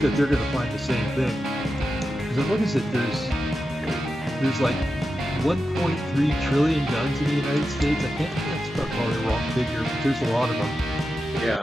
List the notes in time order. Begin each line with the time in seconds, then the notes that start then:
Already playing: G#2 D#3 G#3
0.13 C2 C#4 C#5, snare
0.32 C#2 C#3 G#3 C#4, kick, crash
0.53 snare
0.61 D#4 D#5
0.70 C#2, open hi-hat
0.88 C#2 C#3 G#3 C#4 D#4 D#5, snare
1.05 C#2 C#4 C#5, open hi-hat
1.26 G#2, snare
1.44 G#2 C#3 G#3 C#4, open hi-hat
1.60 C#2 C5
1.65 snare
1.81 G#1 G#2 D#3 G#3 C4 C5, kick, open hi-hat
2.00 G#2, snare
2.19 G#1 G#3 G#4, open hi-hat
2.38 G#1 G#2 D#3 G#3, snare
2.56 G#1, open hi-hat
2.77 snare
2.93 G#2 D#3 G#3 C4 C5, open hi-hat
3.12 C2, snare
3.30 D#2 D#3 A#3 D#4 D#5, kick, crash
3.53 snare
3.69 D#2, open hi-hat
3.87 D#2 D#3 A#3 D#4 F4 F5, snare
4.05 D#2 G4 G5, open hi-hat
4.22 D#4 D#5
4.26 A#2, snare
4.44 G2 D#3 A#3 D#4, open hi-hat
4.63 F#1 F#2 C#3 F#3, snare
4.78 F#1 D#4 D#5, kick
4.82 open hi-hat
5.01 F#2, snare
5.18 F#1 F#2 C#3 F#3 F4 F5, open hi-hat
5.36 F#1 F#4 F#5, snare
5.56 F#1, open hi-hat
5.76 F#2 C#3 F#3, snare
5.92 F#2 C#4 C#5, snare
6.13 A#1, snare
6.30 C#2 C#3 G#3 C#4 F4 F5, kick, crash
6.52 snare
6.68 C#2 C#3 G#3 C#4, open hi-hat
6.87 C#2 C#3 G#3 C#4 G4 G5, snare
7.06 C#2 C#3 G#3 C#4 G#4 G#5, open hi-hat
7.23 G#2 F4 F5, snare
7.43 G#2 C#3 G#3 C#4, open hi-hat
7.62 C#2 C#3 G#3 C#4, snare
7.80 G#1 G#2 D#3 G#3 F4 F5, kick, open hi-hat
8.00 G#2, snare
8.16 G#1 G#2 D#3 G#3 G4 G5, open hi-hat
8.34 G#1 G#2 D#3 G#3 G#4 G#5, snare
8.54 G#1 G#2 D#3 G#3, open hi-hat
8.75 snare
8.91 G#2 D#3 G#3 C4 C5, open hi-hat
9.10 C2 G#2 D#3 G#3, snare
9.29 D#2 D#3 A#3 D#4 D#5, kick, crash
9.49 snare
9.66 D#2 D#3 A#3 D#4, open hi-hat
9.85 D#2 D#3 A#3 D#4 F4 F5, snare
10.04 D#2 D#3 A#3 D#4, open hi-hat
10.22 A#2 D#4 D#5, snare
10.41 A#2 D#3 A#3 D#4, open hi-hat
10.60 D#2 D#3 A#3 D#4 G4 G5, snare
10.79 D#2 D#3 A#3 D#4, kick, open hi-hat
10.99 D#3, snare
11.17 D#2 D#3 A#3 D#4, open hi-hat
11.36 D#2 D#3 A#3 D#4, snare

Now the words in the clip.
that they're going to find the same thing. Because what is it? There's there's like 1.3 trillion guns in the United States. I can't. That's probably the wrong figure, but there's a lot of them. Yeah.